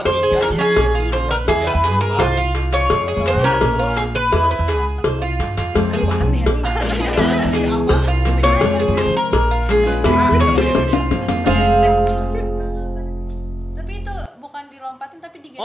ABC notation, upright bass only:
X:1
M:4/4
L:1/16
Q:1/4=168
K:Fm
V:1 name="Upright bass" clef=bass
F,,3 F,,2 F,3 B,,,8 | =E,,3 E,,2 G,,3 C,,8 | F,,3 F,,2 C,,3 B,,,8 | =E,,3 E,,2 D,,3 C,,4 G,,2 F,,2 |
F,,3 F,,2 C,,3 B,,,8 | =E,,3 E,,2 D,,3 C,,8 | F,,3 F,,2 F,3 B,,,8 | =E,,3 E,,2 D,,3 C,,4 G,,2 F,,2 |
F,,,16- | F,,,16 |]